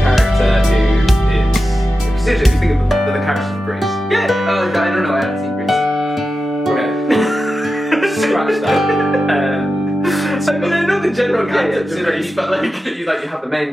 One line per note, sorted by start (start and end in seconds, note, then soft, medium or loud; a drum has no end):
0.00 0.15 F#1 medium
0.00 2.86 B2 medium
0.00 0.15 D3 medium
0.00 0.17 G3 medium
0.00 1.54 B3 soft
0.00 0.27 D4 soft
0.00 1.08 G4 soft
0.00 2.86 G4 medium
0.00 0.19 D5 medium
0.18 1.05 G1 medium
0.18 2.88 E3 medium
0.18 3.68 G3 medium
0.18 2.41 E5 medium
0.18 kick medium
0.18 closed hi-hat medium
0.64 1.98 E4 soft
0.64 closed hi-hat soft
1.08 2.41 G1 medium
1.08 3.81 G4 medium
1.08 kick medium
1.08 closed hi-hat medium
1.54 2.45 B3 medium
1.54 cross-stick medium
1.54 closed hi-hat medium
2.00 2.99 E4 soft
2.00 closed hi-hat soft
2.45 2.88 F#1 medium
2.45 5.21 B3 soft
2.45 kick medium
2.45 closed hi-hat medium
2.91 5.68 G2 medium
2.91 4.32 D5 medium
3.36 4.74 D4 soft
3.82 5.78 G4 medium
4.28 5.68 G3 soft
4.28 5.73 B4 medium
4.75 6.16 D4 soft
5.22 5.78 B3 soft
5.68 8.67 D3 medium
5.68 8.11 F#5 medium
6.17 7.64 D4 soft
6.66 8.76 F#4 soft
7.14 8.15 A3 soft
7.64 8.74 D4 soft
8.16 8.71 A3 soft
8.64 12.61 G2 soft
8.64 12.64 D3 medium
8.64 12.61 G5 medium
8.69 12.66 G3 soft
8.69 12.69 B3 medium
8.74 12.71 D4 medium
8.74 12.73 G4 medium